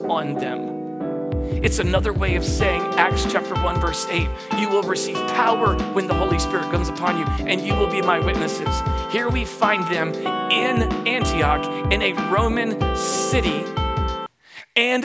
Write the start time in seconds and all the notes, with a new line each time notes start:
0.04 D#3 F#3 G#3 B3 F#4
0.36 D#3 F#3 G#3 B3 F#4
1.00 D3 E3 G3 B3 E4
1.32 kick
1.52 kick
1.64 kick
1.84 kick
1.96 kick
2.16 kick
2.28 D3 E3 G3 B3 E4, kick
2.48 kick
2.60 E3 G3 A3 C4 G4 A4 C5, kick, closed hi-hat
2.79 closed hi-hat
2.90 E3 G3 A3 C4 G4, closed hi-hat
3.11 kick, closed hi-hat
3.23 snare, clap, closed hi-hat
3.45 closed hi-hat
3.55 A4, kick, closed hi-hat
3.75 kick, closed hi-hat
3.87 closed hi-hat
4.07 closed hi-hat
4.18 kick, closed hi-hat
4.40 closed hi-hat
4.51 A4, snare, clap, closed hi-hat
4.71 closed hi-hat
4.82 E3 G3 A3 C4 G4, closed hi-hat
5.03 closed hi-hat
5.14 D#3 F#3 G#3 B3 F#4 G#4 B4 D#5, closed hi-hat
5.35 closed hi-hat
5.46 D#3 F#3 G#3 B3 F#4, closed hi-hat
5.66 kick, closed hi-hat
5.79 snare, clap, closed hi-hat
6.00 closed hi-hat
6.11 D3 E3 G3 B3 E4 G4 B4, kick, closed hi-hat
6.31 kick, closed hi-hat
6.42 closed hi-hat
6.63 closed hi-hat
6.74 kick, closed hi-hat
6.95 closed hi-hat
7.06 G4, snare, clap, closed hi-hat
7.26 kick, closed hi-hat
7.38 D3 E3 G3 B3 E4, closed hi-hat
7.58 closed hi-hat
7.70 E3 G3 A3 C4 G4 A4 C5, kick, closed hi-hat
7.90 closed hi-hat
8.01 E3 G3 A3 C4 G4, closed hi-hat
8.22 kick, closed hi-hat
8.34 snare, clap, closed hi-hat
8.56 closed hi-hat
8.66 A4, kick, closed hi-hat
8.86 kick, closed hi-hat
8.98 closed hi-hat
9.18 closed hi-hat
9.29 kick, closed hi-hat
9.51 closed hi-hat
9.62 A4, snare, clap, closed hi-hat
9.82 closed hi-hat
9.93 E3 G3 A3 C4 G4, closed hi-hat
10.14 closed hi-hat
10.25 D#3 F#3 G#3 B3 F#4 G#4 C#5
10.57 D#3 F#3 G#3 B3 F#4
10.77 kick
10.91 snare, clap
11.21 D3 E3 G3 B3 E4 G4 B4, kick
11.42 kick
11.84 kick
12.17 G4, snare, clap
12.37 kick
12.50 D3 E3 G3 B3 E4
12.81 E3 G3 A3 C4 G4 A4 C5, kick, closed hi-hat
13.01 closed hi-hat
13.12 E3 G3 A3 C4 G4, closed hi-hat
13.32 kick, closed hi-hat
13.45 snare, clap, closed hi-hat
13.66 closed hi-hat
13.77 A4, kick, closed hi-hat
13.97 kick, closed hi-hat
14.08 closed hi-hat